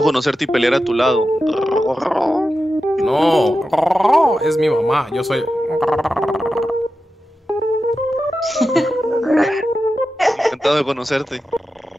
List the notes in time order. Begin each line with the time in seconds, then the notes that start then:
0.00 A4
0.49 F4
1.06 A4
1.41 D#4
1.54 G4
1.76 A4
2.26 D#4
2.83 G4
3.19 D#4
3.33 F#4
3.54 G4
4.03 G4
4.26 A#4
4.41 A#4
5.12 G4
5.35 A#4
5.47 A#4
6.18 G4
6.42 A#4
6.55 A#4
7.49 G#4
7.62 A4
7.84 A#4
7.97 C5
8.19 D5
8.33 E5
8.55 D#5
8.69 C5
8.91 B4
9.03 A#4
9.25 D#4
9.40 G4
9.63 A#4
9.75 A4
9.98 C5
11.53 A#4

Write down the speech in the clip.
conocerte y pelear a tu lado. No. Es mi mamá. Yo soy. Encantado de conocerte.